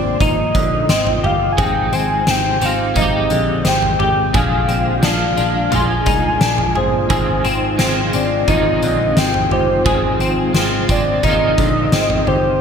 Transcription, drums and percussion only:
0.20 kick medium
0.20 floor tom medium
0.20 tambourine medium
0.55 kick loud
0.55 tambourine medium
0.89 snare loud
0.89 tambourine medium
1.07 floor tom medium
1.24 floor tom medium
1.58 kick loud
1.58 floor tom loud
1.58 tambourine medium
1.93 tambourine medium
2.27 snare loud
2.27 tambourine medium
2.61 tambourine medium
2.96 kick medium
2.96 floor tom medium
2.96 tambourine medium
3.30 tambourine medium
3.65 snare loud
3.65 tambourine medium
3.82 floor tom medium
4.00 floor tom medium
4.34 kick loud
4.34 floor tom loud
4.34 tambourine medium
4.69 tambourine medium
5.03 snare loud
5.03 tambourine medium
5.37 tambourine medium
5.72 floor tom medium
5.72 tambourine medium
6.06 kick loud
6.06 tambourine medium
6.41 snare loud
6.41 tambourine medium
6.58 floor tom medium
6.75 floor tom medium
7.10 kick loud
7.10 floor tom loud
7.10 tambourine medium
7.45 tambourine medium
7.79 snare loud
7.79 tambourine medium
8.13 tambourine medium
8.48 kick medium
8.48 floor tom medium
8.48 tambourine medium
8.82 tambourine medium
9.17 snare loud
9.17 tambourine medium
9.34 floor tom medium
9.51 floor tom medium
9.86 kick loud
9.86 floor tom loud
9.86 tambourine medium
10.20 tambourine medium
10.55 snare loud
10.55 tambourine medium
10.89 kick medium
10.89 tambourine medium
11.23 kick medium
11.23 floor tom medium
11.23 tambourine medium
11.58 kick loud
11.58 tambourine medium
11.92 snare loud
11.92 tambourine medium
12.10 floor tom medium
12.27 floor tom medium

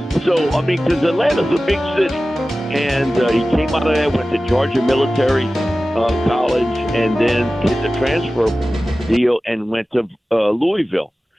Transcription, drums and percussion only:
0.10 kick soft
0.10 hi-hat pedal medium
0.10 ride medium
0.37 ride medium
0.50 kick soft
0.50 hi-hat pedal medium
0.77 ride soft
0.90 kick soft
0.90 ride medium
1.30 kick soft
1.30 hi-hat pedal medium
1.30 ride medium
1.56 ride soft
1.69 kick soft
1.69 ride soft
2.09 kick soft
2.09 ride medium
2.36 ride soft
2.49 kick soft
2.49 hi-hat pedal medium
2.49 ride medium
2.75 snare soft
2.75 ride soft
2.89 kick soft
2.89 hi-hat pedal medium
2.89 ride medium
3.02 snare soft
3.15 snare soft
3.15 ride soft
3.28 kick soft
3.28 snare soft
3.28 ride medium
3.55 kick soft
3.68 kick soft
3.68 hi-hat pedal soft
3.68 ride medium
3.95 ride medium
4.09 kick soft
4.48 kick soft
4.48 ride soft
4.75 ride soft
4.88 kick soft
4.88 hi-hat pedal soft
4.88 ride medium
5.15 ride soft
5.28 kick soft
5.28 hi-hat pedal soft
5.28 ride medium
5.55 snare medium
5.55 ride medium
6.08 kick soft
6.08 ride medium
6.48 kick soft
6.48 hi-hat pedal soft
6.48 ride soft
6.75 ride soft
6.88 kick soft
6.88 ride soft
7.28 kick soft
7.28 hi-hat pedal medium
7.28 ride medium
7.67 kick soft
7.67 hi-hat pedal soft
7.67 ride medium
7.94 ride soft
8.06 kick soft
8.06 ride medium
8.46 hi-hat pedal medium
8.60 snare soft
8.73 snare medium
8.86 snare medium
9.00 snare medium
9.12 snare medium

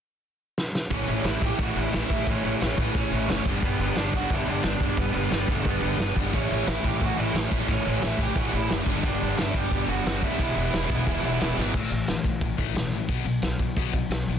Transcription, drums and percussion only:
0.58 snare medium
0.75 snare medium
0.90 kick loud
0.90 crash medium
1.08 crash medium
1.24 snare loud
1.24 crash medium
1.42 kick medium
1.42 crash medium
1.59 kick loud
1.59 crash medium
1.76 crash medium
1.93 snare loud
1.93 crash medium
2.10 kick medium
2.10 crash medium
2.27 kick loud
2.27 crash medium
2.45 crash medium
2.61 snare loud
2.61 crash medium
2.78 kick medium
2.78 crash medium
2.95 kick loud
2.95 crash medium
3.12 crash medium
3.29 snare loud
3.29 crash medium
3.46 kick medium
3.46 crash medium
3.62 kick loud
3.62 crash medium
3.80 crash medium
3.96 snare loud
3.96 crash medium
4.13 kick medium
4.13 crash medium
4.30 kick loud
4.30 crash medium
4.46 crash medium
4.63 snare loud
4.63 crash medium
4.80 kick medium
4.80 crash medium
4.97 kick loud
4.97 crash medium
5.14 crash medium
5.31 snare loud
5.31 crash medium
5.47 kick medium
5.47 crash medium
5.65 kick loud
5.65 crash medium
5.81 crash medium
5.99 snare loud
5.99 crash medium
6.16 kick medium
6.16 crash medium
6.33 kick loud
6.33 crash medium
6.51 crash medium
6.67 snare loud
6.67 crash medium
6.84 kick medium
6.84 crash medium
7.01 kick loud
7.01 crash medium
7.19 crash medium
7.35 snare loud
7.35 crash medium
7.52 kick medium
7.52 crash medium
7.68 kick loud
7.68 crash medium
7.85 crash medium
8.02 snare loud
8.02 crash medium
8.18 kick medium
8.18 crash medium
8.36 kick loud
8.36 crash medium
8.53 crash medium
8.70 snare loud
8.70 crash medium
8.86 kick medium
8.86 crash medium
9.03 kick loud
9.03 crash medium
9.21 crash medium
9.38 snare loud
9.38 crash medium
9.54 kick medium
9.54 crash medium
9.71 kick loud
9.71 crash medium
9.88 crash medium
10.06 snare loud
10.06 crash medium
10.22 kick medium
10.22 crash medium
10.39 kick loud
10.39 crash medium
10.56 crash medium
10.73 snare loud
10.73 crash medium
10.89 kick medium
10.89 crash medium
11.07 kick loud
11.07 crash medium
11.24 crash medium
11.41 snare loud
11.41 crash medium
11.59 snare medium
11.74 kick loud
11.74 crash loud
11.91 open hi-hat medium
12.07 snare loud
12.07 open hi-hat medium
12.24 kick medium
12.24 open hi-hat medium
12.41 kick loud
12.41 open hi-hat medium
12.58 kick medium
12.58 open hi-hat medium
12.76 snare loud
12.76 open hi-hat medium
12.92 open hi-hat medium
13.09 kick loud
13.09 open hi-hat medium
13.26 open hi-hat medium
13.42 snare loud
13.42 open hi-hat medium
13.59 kick medium
13.59 open hi-hat medium
13.76 kick loud
13.76 open hi-hat medium
13.93 kick medium
13.93 open hi-hat medium
14.11 snare loud
14.11 open hi-hat medium
14.28 open hi-hat medium

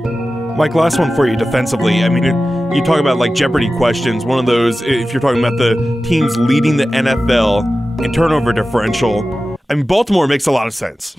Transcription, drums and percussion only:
0.05 kendang high soft
0.05 kendang low medium
0.27 kendang slap soft
0.49 kendang slap soft
0.93 kendang slap soft
0.93 kendang high medium
1.37 kendang low medium
1.60 kendang slap soft
1.81 kendang high soft
2.04 kendang slap soft
2.25 kendang slap soft
2.25 kendang low medium
3.14 kendang high medium
3.58 kendang low medium
3.81 kendang slap soft
4.02 kendang high soft
4.47 kendang slap soft
4.47 kendang high medium
4.90 kendang slap soft
4.90 kendang low medium
5.13 kendang slap soft
5.36 kendang slap soft
5.58 kendang slap soft
5.79 kendang slap soft
5.79 kendang low medium
6.67 kendang high medium
6.89 kendang slap soft
7.10 kendang high medium
7.10 kendang low medium
7.33 kendang slap soft
7.55 kendang slap soft
7.98 kendang slap soft
7.98 kendang high medium
8.43 kendang slap soft
8.43 kendang low medium
8.66 kendang slap soft
8.87 kendang high soft
9.10 kendang slap soft
9.32 kendang low medium

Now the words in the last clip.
Mike, last one for you defensively. I mean, you talk about like Jeopardy questions. One of those, if you're talking about the teams leading the NFL in turnover differential, I mean, Baltimore makes a lot of sense.